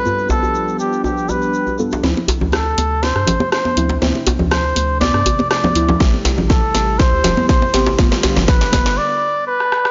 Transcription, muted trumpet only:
\new Staff \with { instrumentName = "Muted trumpet" } { \time 4/4 \key d \dorian \tempo 4 = 121 b'8 a'4 g'8 g'8 b'4 r8 | r4 a'4 c''4 c''4 | r4 c''4 d''4 d''4 | r4 a'4 c''4 c''4 |
r4 b'4 d''4 b'4 | }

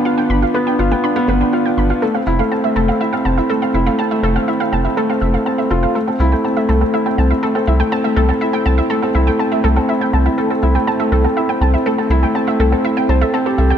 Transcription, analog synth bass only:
\new Staff \with { instrumentName = "Analog synth bass" } { \clef bass \time 4/4 \key c \major \tempo 4 = 122 r8 g,,8 r8 g,,8 r8 g,,8 r8 g,,8 | r8 f,,8 r8 f,,8 r8 f,,8 r8 f,,8 | r8 f,,8 r8 f,,8 r8 f,,8 r8 f,,8 | r8 c,8 r8 c,8 r8 c,8 r8 c,8 |
r8 c,8 r8 c,8 r8 c,8 r8 c,8 | r8 c,8 r8 c,8 r8 c,8 r8 c,8 | r8 c,8 r8 c,8 r8 c,8 r8 c,8 | }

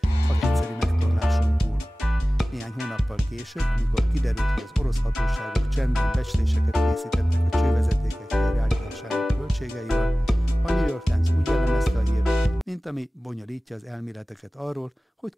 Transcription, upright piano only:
\new Staff \with { instrumentName = "Upright piano" } { \time 4/4 \key e \phrygian \tempo 4 = 76 r8 <d' f' a'>16 r8. <d' f' a'>16 r8. <d' g' b'>16 r8. <d' g' b'>16 r16 | r8 <e' g' b'>16 r8. <e' g' b'>16 r8. <e' g' b'>16 <e' g' b'>16 r8 <e' g' b'>16 <g' b'>16 | r8 <d' f' a'>16 r8. <d' f' a'>16 r8. <d' g' b'>16 r8. <d' g' b'>16 <g' b'>16 | r8 <e' g' b'>16 r8. <e' g' b'>16 r8. <e' g' b'>16 <e' g' b'>16 r8 <e' g' b'>16 r16 | }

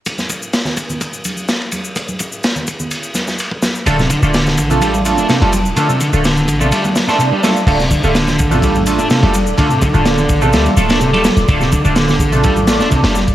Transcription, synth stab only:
\new Staff \with { instrumentName = "Synth stab" } { \time 4/4 \key d \minor \tempo 4 = 126 r1 | r1 | <a d' f' a'>16 r8 <a d' f' a'>16 r8. <a d' f' a'>8. <a d' f' a'>8. <a d' f' a'>16 r8 | <a d' f' a'>16 r8 <a d' f' a'>16 r8. <a d' f' a'>8. r16 <a d' f' a'>16 r8 <a d' f' a'>16 r16 |
<a d' f' a'>16 r8 <a d' f' a'>16 r8. <a d' f' a'>8. <a d' f' a'>8. <a d' f' a'>16 r8 | <a d' f' a'>16 r8 <a d' f' a'>16 r8. <a d' f' a'>8. <a d' f' a'>8. <a d' f' a'>16 r8 | <a d' f' a'>16 r8 <a d' f' a'>16 r8. <a d' f' a'>8. <a d' f' a'>8. <a d' f' a'>16 r8 | }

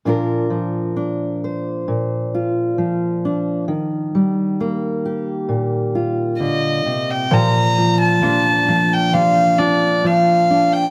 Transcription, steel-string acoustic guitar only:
\new Staff \with { instrumentName = "Steel-string acoustic guitar" } { \clef bass \time 4/4 \key bes \major \tempo 4 = 66 << { <f d' f' bes'>4 d'8 c''4 f'4 d'8 | r4 bes8 g'4 f'4. | r4 d'4 d'8 f'4 d'8 | } \\ { bes,8 f4. bes,4 f4 | ees8 g4. bes,4 d8 c8 | bes,8 f4 f4. f4 | } >> }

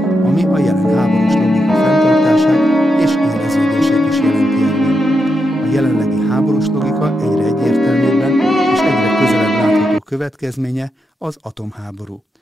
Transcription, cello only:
\new Staff \with { instrumentName = "Cello" } { \time 4/4 \key gis \phrygian \tempo 4 = 72 r4 a4 dis'4 des'4 | cis'4 bis2 r4 | r4 cis'4 fis'8 e'4 dis'8 | }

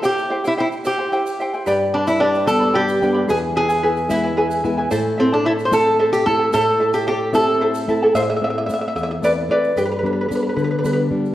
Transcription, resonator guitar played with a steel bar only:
\new Staff \with { instrumentName = "Resonator guitar played with a steel bar" } { \time 6/8 \key a \minor \tempo 4. = 74 g'8. e'16 e'8 g'4~ g'32 r16. | r8 d'16 e'16 d'8 a'8 g'4 | gis'8 gis'4 e'4~ e'32 r16. | r8 c'16 d'16 e'16. c''32 a'8. g'16 a'8 |
a'8. g'16 g'8 a'4~ a'32 r16. | r2. | r2. | }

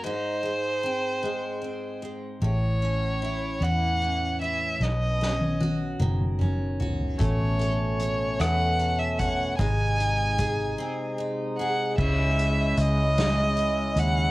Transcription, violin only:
\new Staff \with { instrumentName = "Violin" } { \time 6/8 \key a \lydian \tempo 4. = 50 bis'2~ bis'8 r8 | cis''4. fis''4 e''8 | dis''4 r2 | cis''4. fis''8. e''16 fis''8 |
gis''2 r8 fis''8 | \key cis \minor e''4 dis''4. fis''8 | }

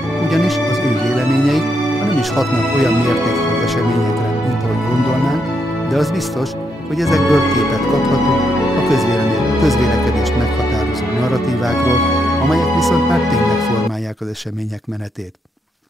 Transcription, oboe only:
\new Staff \with { instrumentName = "Oboe" } { \time 3/4 \key a \major \tempo 4 = 78 d''4~ d''16 fis''16 e''8 d''8. fis''16 | e''8. r16 cis''4 b'8. a'16 | b'4 a'4. r8 | \key fis \minor r2. |
r2. | r2. | }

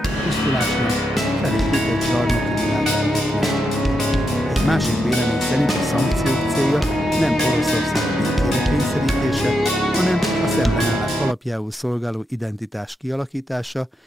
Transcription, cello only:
\new Staff \with { instrumentName = "Cello" } { \time 4/4 \key cis \minor \tempo 4 = 106 gis8 a8 b4 cis'8 e'4. | dis'2 cis'8 cis'4 b8 | gis8 a8 b4 cis'8 e'4. | dis'2 cis'4 b8. r16 |
cis'8 gis'8 fis'8 e'2 r8 | }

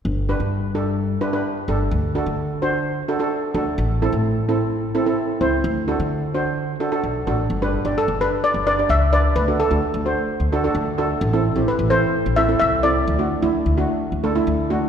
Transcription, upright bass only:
\new Staff \with { instrumentName = "Upright bass" } { \clef bass \time 4/4 \key g \major \tempo 4 = 129 g,,8. g,2 r8. g,,8 | d,8. d2 r8. d,8 | a,,8. a,2 r8. cis,8 | d,8. d2 r16 b,,8 a,,8 |
g,,8. g,,16 r16 g,,8 r8 g,,8. cis,4 | d,8. d,16 r16 d,8 r8 d,8. d,4 | a,,8. a,,16 r16 a,,8 r8 a,,8. c,4 | d,8. d,16 r16 d,8 r8 d,8. d,4 | }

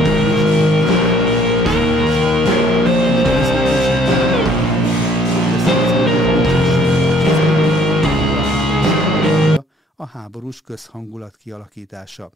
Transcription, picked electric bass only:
\new Staff \with { instrumentName = "Picked electric bass" } { \clef bass \time 4/4 \key bes \mixolydian \tempo 4 = 75 aes,,4 bes,,4 ees,4 bes,,4 | c,4. bes,,4. bes,,4 | f,,4 aes,,4 des,4 aes,,4 | }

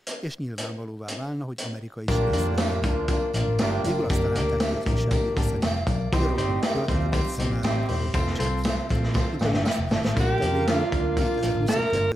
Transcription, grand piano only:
\new Staff \with { instrumentName = "Grand piano" } { \time 4/4 \key bes \major \tempo 4 = 119 << { r1 | r1 | r2 r8 a''8 g''16 f''16 <bes' d''>8~ | <bes' d''>8 r2. r8 |
r2 r8 <d'' f''>8 <ees'' g''>8 <f'' a''>8~ | <f'' a''>8 r2. r8 | } \\ { r1 | <bes d' f' bes'>8 <bes d' f' bes'>8 <bes d' f' bes'>8 <bes d' f' bes'>8 <bes d' f' bes'>8 <bes d' f' bes'>8 <bes d' f' bes'>8 <bes d' f' bes'>8 | <bes d' g' bes'>8 <bes d' g' bes'>8 <bes d' g' bes'>8 <bes d' g' bes'>8 <bes d' g' bes'>8 <bes d' g' bes'>8 r4 | <c' ees' g' c''>8 <c' ees' g' c''>8 <c' ees' g' bes'>8 <c' ees' g' c''>8 <c' ees' g' c''>8 <c' ees' g' c''>8 <c' ees' g' c''>8 <c' ees' g' c''>8 |
<c' f' a' c''>8 <c' f' a' c''>8 <c' f' a' c''>8 <c' f' a' c''>8 <c' f' a' c''>8 r4. | <bes d' f' bes'>8 <bes d' f' bes'>8 <bes d' f' bes'>8 <bes d' f' bes'>8 <bes d' f' bes'>8 <bes d' f' bes'>8 <bes d' f' bes'>8 <bes d' f' bes'>8 | } >> }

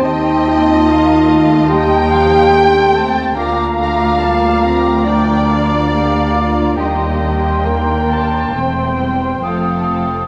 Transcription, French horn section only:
\new Staff \with { instrumentName = "French horn section" } { \time 4/4 \key bes \major \tempo 4 = 70 ees'2 g'2 | f'2 d'2 | g4 bes4 c'4 a4 | }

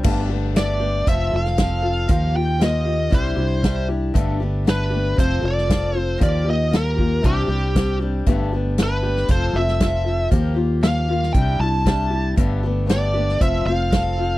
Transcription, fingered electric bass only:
\new Staff \with { instrumentName = "Fingered electric bass" } { \clef bass \time 4/4 \key g \mixolydian \tempo 4 = 117 g,,2 f,,8 f,,4. | ees,2 c,8 c,4. | g,,2 f,,8 f,,4. | ees,2 c,8 c,4. |
g,,2 f,,8 f,,4. | ees,2 c,8 c,4. | g,,2 f,,8 f,,4. | }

